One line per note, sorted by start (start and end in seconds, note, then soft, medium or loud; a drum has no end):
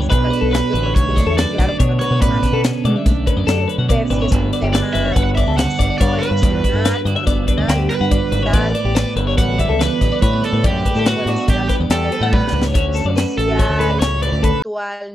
0.00 0.96 B3 medium
0.00 0.12 D4 soft
0.10 0.30 B1 medium
0.10 0.74 B2 medium
0.10 0.53 D4 medium
0.10 0.31 B4 medium
0.10 0.52 B4 medium
0.10 kick loud
0.10 closed hi-hat medium
0.31 0.73 F#4 medium
0.31 0.42 D5 medium
0.31 snare soft
0.31 closed hi-hat medium
0.41 0.60 B1 medium
0.41 0.52 A4 medium
0.51 1.17 D4 medium
0.51 0.72 B4 medium
0.51 0.95 B4 medium
0.51 snare loud
0.51 closed hi-hat medium
0.73 0.92 A1 medium
0.73 2.83 D3 medium
0.73 1.37 F#4 medium
0.73 0.83 B4 medium
0.73 closed hi-hat medium
0.83 0.95 C#5 medium
0.95 1.23 B1 loud
0.95 2.19 A3 medium
0.95 1.16 B4 medium
0.95 1.37 C#5 medium
0.95 kick medium
0.95 closed hi-hat medium
1.16 1.58 D4 medium
1.16 1.26 D5 medium
1.16 kick medium
1.16 snare soft
1.16 closed hi-hat medium
1.26 1.44 E2 medium
1.26 1.37 A4 medium
1.37 1.79 F#2 medium
1.37 2.01 F#4 medium
1.37 1.58 B4 medium
1.37 1.76 D5 loud
1.37 snare loud
1.37 closed hi-hat loud
1.58 1.68 B1 medium
1.58 1.80 D4 medium
1.58 1.68 D5 medium
1.58 kick medium
1.58 snare soft
1.58 closed hi-hat medium
1.69 1.79 D5 medium
1.79 1.98 B2 medium
1.79 2.19 B2 medium
1.79 2.22 D4 medium
1.79 2.00 C#5 medium
1.79 kick loud
1.79 closed hi-hat loud
1.99 2.42 F#4 medium
1.99 2.11 B4 medium
1.99 2.19 C#5 medium
1.99 closed hi-hat medium
2.11 2.21 B2 medium
2.11 2.22 B4 medium
2.21 2.40 A2 loud
2.21 2.84 B2 medium
2.21 2.62 C#4 medium
2.21 2.60 B4 medium
2.21 2.44 D5 medium
2.21 kick loud
2.21 closed hi-hat loud
2.42 2.85 D4 medium
2.42 2.53 B4 medium
2.42 kick medium
2.42 snare soft
2.42 closed hi-hat medium
2.52 2.71 B2 medium
2.52 2.64 A4 medium
2.64 3.25 C#4 medium
2.64 2.84 B4 medium
2.64 snare loud
2.64 closed hi-hat medium
2.84 2.94 B2 medium
2.84 4.30 D3 medium
2.84 3.48 D4 medium
2.84 2.96 D5 medium
2.84 closed hi-hat medium
2.96 3.06 E5 medium
3.06 3.24 B1 medium
3.06 4.29 A3 medium
3.06 3.27 D5 medium
3.06 kick medium
3.06 snare soft
3.06 closed hi-hat medium
3.26 3.67 C#4 medium
3.26 3.37 B4 medium
3.26 kick medium
3.26 closed hi-hat medium
3.37 3.46 F#2 medium
3.37 3.47 D5 medium
3.47 3.65 F#2 medium
3.47 3.90 F#2 medium
3.47 4.10 D4 medium
3.47 3.68 A4 medium
3.47 snare loud
3.47 closed hi-hat medium
3.68 3.88 C#4 medium
3.68 3.79 B4 medium
3.68 closed hi-hat medium
3.78 3.97 B2 medium
3.78 3.89 F#5 medium
3.89 4.29 B2 medium
3.89 4.29 C#4 soft
3.89 4.10 D5 medium
3.89 kick loud
3.89 closed hi-hat medium
4.10 4.29 G#1 medium
4.10 4.33 D4 medium
4.10 4.21 B4 medium
4.10 closed hi-hat medium
4.22 4.31 C#5 medium
4.31 4.50 G1 medium
4.31 5.98 G2 medium
4.31 4.92 D3 medium
4.31 5.14 B3 medium
4.31 4.73 D4 medium
4.31 4.53 F#4 medium
4.31 4.53 B4 medium
4.31 kick loud
4.31 closed hi-hat medium
4.53 4.94 F#4 medium
4.53 4.63 D5 medium
4.53 snare soft
4.53 closed hi-hat medium
4.62 4.81 G1 loud
4.62 4.74 G4 medium
4.73 5.36 D4 medium
4.73 4.93 B4 medium
4.73 4.79 D5 medium
4.73 snare loud
4.73 closed hi-hat medium
4.93 5.13 F#1 medium
4.93 5.56 D3 medium
4.93 5.56 F#4 medium
4.93 5.05 B4 medium
4.93 5.13 E5 medium
4.93 snare soft
4.93 closed hi-hat medium
5.05 5.16 C#5 medium
5.13 5.44 G1 medium
5.13 7.27 B3 medium
5.13 5.37 B4 medium
5.13 5.22 F#5 medium
5.13 kick loud
5.13 closed hi-hat medium
5.23 5.28 F#5 medium
5.35 5.79 D4 medium
5.35 5.47 D5 medium
5.35 5.55 E5 medium
5.35 kick medium
5.35 closed hi-hat medium
5.47 5.65 C#2 medium
5.47 5.58 A4 medium
5.57 6.39 D3 medium
5.57 6.21 F#4 medium
5.57 5.79 B4 medium
5.57 5.97 F#5 medium
5.57 snare loud
5.57 closed hi-hat loud
5.79 5.89 G1 medium
5.79 6.00 D4 medium
5.79 5.89 D5 medium
5.79 kick medium
5.79 closed hi-hat medium
5.90 6.00 D5 medium
5.98 6.39 G2 medium
5.98 6.19 G2 medium
5.98 6.43 D4 medium
5.98 6.21 C#5 medium
5.98 6.21 D5 medium
5.98 kick loud
5.98 closed hi-hat loud
6.18 7.00 B4 medium
6.18 6.31 B4 medium
6.22 6.40 F#4 medium
6.22 snare soft
6.22 closed hi-hat medium
6.31 6.44 G2 medium
6.31 6.42 B4 medium
6.42 6.61 E2 loud
6.42 8.10 G2 medium
6.42 6.86 D4 medium
6.42 6.64 D5 medium
6.42 kick loud
6.42 closed hi-hat medium
6.64 7.06 F#4 medium
6.64 6.75 B4 medium
6.64 kick medium
6.64 closed hi-hat medium
6.73 6.92 G2 medium
6.73 6.85 A4 medium
6.85 7.48 D4 medium
6.85 7.06 B4 medium
6.85 snare loud
6.85 closed hi-hat medium
7.05 7.15 G2 medium
7.05 7.67 D3 medium
7.05 7.68 F#4 medium
7.05 7.16 D5 medium
7.05 closed hi-hat medium
7.16 7.26 E5 medium
7.27 7.45 G1 medium
7.27 8.53 B3 medium
7.27 7.48 D5 medium
7.27 kick medium
7.27 snare soft
7.27 closed hi-hat medium
7.48 7.90 D4 medium
7.48 7.58 B4 medium
7.48 kick medium
7.48 closed hi-hat medium
7.58 7.67 D2 medium
7.58 7.69 D5 medium
7.68 7.87 D2 medium
7.68 8.50 D3 medium
7.68 8.31 F#4 medium
7.68 7.91 G4 medium
7.68 snare loud
7.68 closed hi-hat medium
7.89 8.11 D4 medium
7.89 8.42 B4 medium
7.89 8.01 B4 medium
7.89 closed hi-hat medium
8.01 8.19 G2 medium
8.01 8.11 F#5 medium
8.11 8.51 G2 medium
8.11 8.53 D4 medium
8.11 8.32 D5 medium
8.11 kick loud
8.11 closed hi-hat medium
8.32 8.50 G#1 loud
8.32 8.51 F#4 medium
8.32 8.42 B4 medium
8.32 snare soft
8.32 closed hi-hat medium
8.43 8.53 C#5 medium
8.47 8.54 E5 medium
8.53 8.72 A1 loud
8.53 9.16 A2 medium
8.53 8.95 B3 medium
8.53 8.74 B4 medium
8.53 9.13 D5 loud
8.53 kick loud
8.53 closed hi-hat medium
8.75 9.17 D4 medium
8.75 8.85 D5 medium
8.75 snare soft
8.75 closed hi-hat medium
8.85 9.03 A1 medium
8.85 8.95 G4 medium
8.95 9.60 B3 medium
8.95 9.15 B4 medium
8.95 snare loud
8.95 closed hi-hat medium
9.16 9.35 G1 medium
9.16 11.27 D3 medium
9.16 9.80 D4 medium
9.16 9.27 B4 medium
9.16 closed hi-hat medium
9.27 9.37 C#5 medium
9.37 9.65 A1 loud
9.37 11.48 G3 medium
9.37 9.58 B4 medium
9.37 9.60 F#5 loud
9.37 kick loud
9.37 closed hi-hat medium
9.58 10.01 B3 medium
9.58 9.69 D5 medium
9.58 9.79 E5 loud
9.58 kick medium
9.58 closed hi-hat medium
9.68 9.87 C#2 medium
9.68 9.80 A4 medium
9.79 10.22 E2 medium
9.79 10.43 D4 medium
9.79 10.01 B4 medium
9.79 10.20 B4 medium
9.79 snare loud
9.79 closed hi-hat loud
10.01 10.10 A1 medium
10.01 10.12 A3 medium
10.01 10.11 D5 medium
10.01 kick medium
10.01 snare soft
10.01 closed hi-hat medium
10.12 10.21 B3 soft
10.12 10.22 D5 medium
10.21 10.62 A2 medium
10.21 10.41 A2 medium
10.21 10.33 A3 medium
10.21 10.44 B4 medium
10.21 10.43 C#5 medium
10.21 kick loud
10.21 closed hi-hat medium
10.33 10.62 B3 medium
10.43 10.85 D4 medium
10.43 10.63 A4 medium
10.43 10.52 B4 medium
10.43 closed hi-hat medium
10.53 10.66 A2 medium
10.53 10.64 B4 medium
10.63 10.83 F#2 medium
10.63 11.27 A2 medium
10.63 11.06 B3 medium
10.63 10.98 G4 medium
10.63 10.85 D5 medium
10.63 kick loud
10.63 closed hi-hat medium
10.85 11.27 D4 medium
10.85 10.96 B4 medium
10.85 kick medium
10.85 closed hi-hat medium
10.95 11.14 A2 medium
10.95 11.07 A4 medium
10.99 11.06 G4 medium
11.06 11.69 B3 medium
11.06 11.46 F#4 medium
11.06 11.27 B4 medium
11.06 snare loud
11.06 closed hi-hat medium
11.26 11.36 A2 medium
11.26 11.90 D4 medium
11.26 11.38 D5 medium
11.26 snare soft
11.26 closed hi-hat medium
11.38 11.49 E5 medium
11.48 11.67 A1 medium
11.48 12.75 G3 medium
11.48 11.67 G4 medium
11.48 11.69 D5 medium
11.48 kick loud
11.48 snare soft
11.48 closed hi-hat medium
11.69 12.11 B3 medium
11.69 11.74 G4 medium
11.69 11.81 B4 medium
11.69 kick medium
11.69 snare soft
11.69 closed hi-hat medium
11.80 11.89 E2 medium
11.80 11.91 D5 medium
11.90 12.08 E2 medium
11.90 12.33 E2 medium
11.90 12.51 D4 medium
11.90 12.12 G4 medium
11.90 12.34 A4 medium
11.90 snare loud
11.90 closed hi-hat medium
12.12 12.22 A3 medium
12.12 12.23 B4 medium
12.12 closed hi-hat medium
12.21 12.40 A2 medium
12.21 12.31 B3 soft
12.21 12.33 F#5 medium
12.31 12.74 A2 medium
12.31 12.72 B3 medium
12.31 12.63 B4 medium
12.31 12.54 D5 medium
12.31 kick loud
12.31 high tom medium
12.48 snare medium
12.52 12.71 C#2 medium
12.52 12.76 D4 medium
12.52 12.64 B4 medium
12.62 12.73 C#5 medium
12.62 snare medium
12.74 13.03 D2 medium
12.74 13.17 D3 medium
12.74 13.79 A3 medium
12.74 13.58 C#4 medium
12.74 13.16 F#4 medium
12.74 12.96 C#5 medium
12.74 kick loud
12.74 closed hi-hat medium
12.95 13.06 A4 medium
12.95 snare soft
12.95 closed hi-hat medium
13.05 13.24 F#2 medium
13.05 13.17 D5 medium
13.17 14.62 F#4 medium
13.17 13.37 B4 medium
13.17 snare loud
13.17 closed hi-hat medium
13.37 13.65 A1 medium
13.37 13.48 A4 medium
13.37 13.77 A4 medium
13.37 snare soft
13.37 closed hi-hat medium
13.48 13.59 F#4 medium
13.59 14.01 C#4 medium
13.59 13.80 C#5 medium
13.59 kick medium
13.59 snare soft
13.59 closed hi-hat medium
13.69 13.97 D2 medium
13.79 14.62 A2 medium
13.79 14.21 A3 medium
13.79 13.91 A4 medium
13.79 13.99 B4 medium
13.79 snare soft
13.79 closed hi-hat medium
13.90 14.00 D5 medium
13.99 14.29 C#2 medium
13.99 14.62 C#4 medium
13.99 14.22 C#5 medium
13.99 snare loud
13.99 closed hi-hat medium
14.22 14.62 A3 medium
14.22 14.32 B4 medium
14.22 14.44 D5 medium
14.22 closed hi-hat medium
14.32 14.51 D2 medium
14.32 14.43 D5 medium
14.43 14.62 D2 medium
14.43 14.62 A4 medium
14.43 14.62 B4 medium
14.43 kick loud
14.43 closed hi-hat medium